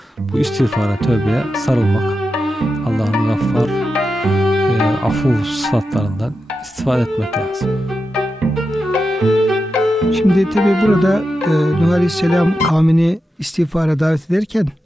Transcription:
0.18 0.85 G2 soft
0.33 0.46 A4 soft
0.45 0.61 G4 soft
0.60 0.74 D#4 soft
0.73 1.00 F4 soft
0.73 0.94 D5 soft
0.73 0.94 A#5 soft
1.00 1.66 D2 soft
1.00 1.29 G4 soft
1.27 1.44 F4 medium
1.42 1.56 D#4 soft
1.54 1.83 D4 soft
1.54 1.75 D5 soft
1.54 1.75 A#5 soft
1.81 2.45 G2 medium
1.81 2.33 G4 medium
2.34 2.62 D#4 medium
2.34 2.54 D5 soft
2.34 2.54 A#5 soft
2.60 3.25 D2 medium
2.60 2.87 D4 soft
2.88 3.01 C4 medium
3.02 3.14 A#3 medium
3.14 3.41 D4 medium
3.14 3.34 D5 soft
3.14 3.34 A#5 medium
3.41 4.07 C2 medium
3.56 3.61 A4 medium
3.68 3.85 G4 medium
3.83 3.98 D#4 medium
3.95 4.24 F4 medium
3.95 4.16 D#5 medium
3.95 4.16 G5 soft
4.23 4.92 G2 medium
4.23 4.81 G4 medium
4.79 5.07 D#4 medium
4.79 5.01 D#5 soft
4.79 5.01 G5 soft
5.07 5.76 D2 medium
5.07 5.91 D4 medium
5.64 5.85 G5 soft
5.64 5.85 A#5 soft
5.93 6.62 D2 soft
6.50 6.71 F#5 soft
6.50 6.71 A5 soft
6.79 7.45 D#2 soft
6.93 7.05 A#4 soft
7.06 7.20 A4 medium
7.22 7.27 F4 soft
7.33 7.61 G4 soft
7.33 7.54 D#5 soft
7.33 7.54 G5 soft
7.61 8.26 C2 medium
7.61 7.70 A4 medium
7.88 7.96 G4 medium
8.15 8.24 G4 medium
8.15 8.35 D#5 soft
8.15 8.35 G5 soft
8.42 9.06 D2 medium
8.56 8.61 A#4 medium
8.68 8.84 A4 medium
8.83 8.96 F#4 medium
8.94 9.20 G4 medium
8.94 9.14 C5 medium
8.94 9.15 F#5 medium
9.21 9.86 A2 medium
9.21 9.47 A4 medium
9.48 9.56 G4 medium
9.74 10.01 A4 medium
9.74 9.94 C5 medium
9.74 9.95 F#5 medium
10.02 10.69 D#2 medium
10.15 10.21 A4 medium
10.29 10.34 G4 medium
10.44 10.56 D#4 medium
10.57 10.87 F4 medium
10.57 10.78 A#4 medium
10.57 10.78 G5 medium
10.85 11.55 D2 medium
10.85 11.12 F#4 medium
11.13 11.44 D4 medium
11.42 11.74 F#4 medium
11.42 11.64 C5 soft
11.42 11.65 A5 soft
11.72 12.43 G2 soft
11.72 12.69 G4 medium
12.30 12.52 A#4 soft
12.30 12.53 G5 soft
12.60 12.69 D2 soft
12.60 12.66 C6 soft

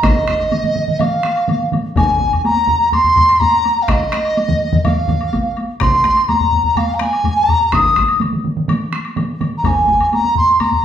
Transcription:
0.02 1.00 D#5 medium
0.02 taiko rim medium
0.02 taiko medium
0.02 taiko high medium
0.02 high woodblock medium
0.16 taiko high soft
0.28 taiko rim medium
0.28 taiko medium
0.28 taiko high soft
0.40 taiko high soft
0.40 high woodblock soft
0.51 taiko mid medium
0.51 taiko high medium
0.51 high woodblock soft
0.63 taiko mid medium
0.63 taiko high medium
0.76 taiko mid medium
0.76 taiko high soft
0.88 taiko mid medium
0.88 taiko high soft
0.99 1.72 F5 medium
0.99 taiko mid loud
0.99 taiko high medium
0.99 high woodblock soft
1.12 taiko high soft
1.23 taiko rim medium
1.23 taiko high medium
1.23 high woodblock soft
1.37 taiko high soft
1.37 high woodblock soft
1.48 taiko mid medium
1.48 taiko high medium
1.48 high woodblock soft
1.61 taiko high soft
1.72 taiko mid medium
1.72 taiko high soft
1.72 high woodblock soft
1.85 taiko high soft
1.96 2.41 G#5 medium
1.96 taiko medium
1.96 taiko low-mid medium
1.96 taiko high medium
1.96 high woodblock soft
2.09 taiko high soft
2.20 taiko medium
2.20 taiko low-mid medium
2.20 taiko high soft
2.32 taiko low-mid medium
2.32 taiko high soft
2.32 high woodblock soft
2.44 2.89 A#5 medium
2.44 taiko high medium
2.44 high woodblock soft
2.56 taiko high soft
2.68 taiko low-mid medium
2.68 taiko high soft
2.81 taiko high soft
2.92 3.41 C6 medium
2.92 taiko low-mid medium
2.92 taiko high medium
2.92 high woodblock soft
3.04 taiko low-mid medium
3.04 taiko high soft
3.16 taiko low-mid medium
3.16 taiko high soft
3.16 high woodblock soft
3.29 taiko high soft
3.29 high woodblock soft
3.39 3.83 A#5 medium
3.39 taiko low-mid medium
3.39 taiko high medium
3.39 high woodblock soft
3.53 taiko high soft
3.65 taiko high soft
3.65 high woodblock soft
3.77 taiko high soft
3.82 3.90 F5 medium
3.88 4.85 D#5 medium
3.88 taiko rim medium
3.88 taiko medium
3.88 taiko high medium
3.88 high woodblock medium
4.12 taiko rim medium
4.12 taiko high soft
4.25 taiko high soft
4.25 high woodblock soft
4.37 taiko high medium
4.37 high woodblock soft
4.48 taiko low-mid medium
4.48 taiko mid medium
4.48 taiko high soft
4.61 taiko high soft
4.73 taiko low-mid medium
4.73 taiko mid medium
4.73 taiko high soft
4.84 5.56 F5 medium
4.84 taiko low-mid medium
4.84 taiko mid medium
4.84 taiko high medium
4.84 high woodblock medium
4.97 taiko high soft
5.08 taiko low-mid medium
5.08 taiko mid medium
5.08 taiko high soft
5.08 high woodblock soft
5.21 taiko high soft
5.21 high woodblock soft
5.33 taiko medium
5.33 taiko high medium
5.33 high woodblock soft
5.45 taiko high soft
5.57 taiko high soft
5.57 high woodblock soft
5.69 taiko high soft
5.80 6.29 C6 medium
5.80 taiko rim medium
5.80 taiko medium
5.80 taiko high medium
5.80 high woodblock soft
5.93 taiko high soft
6.04 taiko rim medium
6.04 taiko medium
6.04 taiko high soft
6.17 taiko high soft
6.17 high woodblock soft
6.28 6.78 A#5 medium
6.28 taiko low-mid medium
6.28 taiko high medium
6.28 high woodblock soft
6.40 taiko low-mid medium
6.40 taiko high soft
6.52 taiko low-mid medium
6.52 taiko high soft
6.64 taiko low-mid medium
6.64 taiko high soft
6.75 6.95 F5 medium
6.75 taiko low-mid medium
6.75 taiko high medium
6.75 high woodblock medium
6.89 taiko high soft
6.94 7.02 A#5 soft
6.99 7.38 G#5 medium
6.99 taiko rim medium
6.99 taiko high soft
6.99 high woodblock soft
7.13 taiko high soft
7.13 high woodblock soft
7.24 taiko low-mid medium
7.24 taiko high medium
7.24 high woodblock soft
7.36 7.74 A#5 medium
7.36 taiko high soft
7.48 taiko low-mid medium
7.48 taiko high soft
7.48 high woodblock soft
7.62 taiko high soft
7.72 8.20 D#6 medium
7.72 taiko rim medium
7.72 taiko medium
7.72 taiko high medium
7.72 high woodblock medium
7.85 taiko high soft
7.96 taiko rim medium
7.96 taiko medium
7.96 taiko high soft
8.08 taiko high soft
8.08 high woodblock soft
8.20 taiko mid medium
8.20 taiko high medium
8.20 high woodblock soft
8.32 taiko mid medium
8.32 taiko high soft
8.44 taiko mid medium
8.44 taiko high soft
8.57 taiko mid medium
8.57 taiko high soft
8.68 taiko mid medium
8.68 taiko high medium
8.68 high woodblock medium
8.81 taiko high soft
8.92 taiko rim medium
8.92 taiko high soft
8.92 high woodblock soft
9.04 taiko high soft
9.04 high woodblock soft
9.16 taiko mid medium
9.16 taiko high medium
9.16 high woodblock soft
9.29 taiko high soft
9.41 taiko mid medium
9.41 taiko high soft
9.41 high woodblock soft
9.52 taiko high soft
9.57 9.68 A#5 medium
9.64 10.12 G#5 medium
9.64 taiko medium
9.64 taiko low-mid medium
9.64 taiko high medium
9.64 high woodblock soft
9.76 taiko high soft
9.88 taiko medium
9.88 taiko low-mid medium
9.88 taiko high medium
9.99 taiko low-mid medium
9.99 taiko high soft
9.99 high woodblock soft
10.12 10.34 A#5 medium
10.12 taiko high medium
10.12 high woodblock soft
10.24 taiko high soft
10.35 10.53 C6 medium
10.35 taiko low-mid medium
10.35 taiko high soft
10.53 10.61 C6 medium
10.60 10.85 A#5 medium
10.60 taiko low-mid medium
10.60 taiko high medium
10.60 high woodblock medium
10.72 taiko low-mid medium
10.72 taiko high soft

